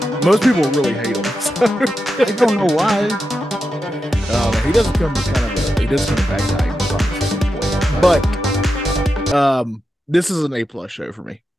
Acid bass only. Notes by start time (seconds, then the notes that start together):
0.02 B3
0.12 G4
0.22 G3
0.43 G3
0.53 F3
0.63 G4
0.84 G3
0.94 F3
1.04 G3
1.25 G#3
1.46 D4
1.56 F3
1.66 G#3
1.76 F3
1.87 G3
2.59 G3
2.89 G3
3.00 G3
3.30 B3
3.41 G4
3.51 G3
4.13 G3
4.23 F3
4.33 G3
4.54 G#3
4.74 D4
4.85 F3
4.95 G#3
5.05 F3
5.15 G3
5.87 G3
6.18 G3
6.28 G3
6.59 B3
6.69 G4
6.80 G3
7.00 G3
7.11 F3
7.21 G4
7.41 G3
7.52 F3
7.62 G3
7.82 G#3
8.03 D4
8.13 F3
8.24 G#3
8.34 F3
8.44 G3
9.16 G3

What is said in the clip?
Most people really hate him. So, I don't know why. oh man, he does become a kind of a he does become a bad guy in the comics at some point. I- But um, this is an A plus show for me.